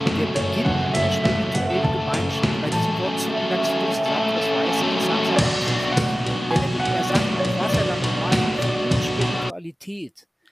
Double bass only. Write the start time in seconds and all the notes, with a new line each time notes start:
0.06 F#1
0.37 F#1
0.66 F#1
0.95 F#1
1.25 F#1
1.56 F#1
1.84 F#1
2.14 F#1
2.43 B1
2.73 A1
5.38 B1
5.67 B1
5.96 B1
6.27 B1
6.56 B1
6.85 B1
7.14 B1
7.45 B1
7.74 B1
8.03 B1
8.32 B1
8.61 B1
8.91 B1
9.19 B1